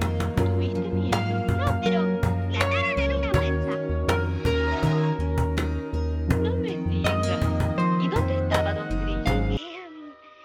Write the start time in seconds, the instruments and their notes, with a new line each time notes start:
Already playing: steel-string acoustic guitar D#3 A#3, reed electric piano F3 C4 D#4 A#4
0.00 analog synth bass F2, steel-string acoustic guitar D#4, cajon slap
0.20 cajon slap
0.35 analog synth bass F#2, steel-string acoustic guitar F#2, reed electric piano F#3 C#4 F4, cajon bass
0.40 reed electric piano A#4
0.74 steel-string acoustic guitar F3, cajon slap
0.93 analog synth bass F#2, cajon slap
1.11 analog synth bass G#2, steel-string acoustic guitar A#3, synth keys F5, cajon slap
1.31 cajon slap
1.48 analog synth bass F#2, cajon bass
1.67 cajon bass
1.86 analog synth bass F#3, steel-string acoustic guitar C#4, synth keys A#4, cajon slap
2.23 analog synth bass F#2, steel-string acoustic guitar F3, cajon bass
2.42 cajon slap
2.60 steel-string acoustic guitar A#3, synth keys C#5, cajon slap
2.79 cajon slap
2.96 analog synth bass C#2, steel-string acoustic guitar C#4, cajon slap
3.16 cajon slap
3.32 analog synth bass D#2, steel-string acoustic guitar D#3, reed electric piano C#4 D#4 F#4, synth keys C#5, cajon bass
3.36 reed electric piano A#4
3.70 steel-string acoustic guitar C#4, cajon slap
3.89 analog synth bass D#2, cajon slap
4.08 analog synth bass F2, steel-string acoustic guitar D#4, synth keys A#4, cajon slap
4.27 cajon slap
4.45 analog synth bass D#2, steel-string acoustic guitar C#4, synth keys A#4, cajon bass
4.64 cajon slap
4.82 analog synth bass D#3, steel-string acoustic guitar A#4, cajon bass, cajon slap
5.19 analog synth bass D#2, steel-string acoustic guitar C#4, cajon slap
5.38 cajon bass
5.57 steel-string acoustic guitar D#4, cajon slap
5.76 cajon slap
5.93 analog synth bass D#2, steel-string acoustic guitar A#4, cajon slap
6.12 cajon slap
6.28 analog synth bass F2, reed electric piano F3 C4 D#4, cajon bass
6.32 reed electric piano A#4
6.67 steel-string acoustic guitar D#3, cajon slap
6.86 analog synth bass F2, cajon slap
7.04 analog synth bass F#2, steel-string acoustic guitar G#3, synth keys D#5, cajon slap
7.23 steel-string acoustic guitar A#3, cajon slap
7.41 analog synth bass F2, steel-string acoustic guitar D#3, cajon bass
7.60 cajon bass
7.78 analog synth bass F3, steel-string acoustic guitar D#4, synth keys C5, cajon slap
8.16 analog synth bass F2, steel-string acoustic guitar D#3, cajon bass
8.35 cajon slap
8.52 steel-string acoustic guitar A#3, synth keys D#5, cajon slap
8.72 cajon slap
8.90 analog synth bass F#1, steel-string acoustic guitar D#4, cajon slap
9.09 cajon slap
9.25 analog synth bass G#1, steel-string acoustic guitar G#2, reed electric piano F#3 C#4 D#4, synth keys F5, cajon bass
9.30 reed electric piano G#4
9.45 cajon slap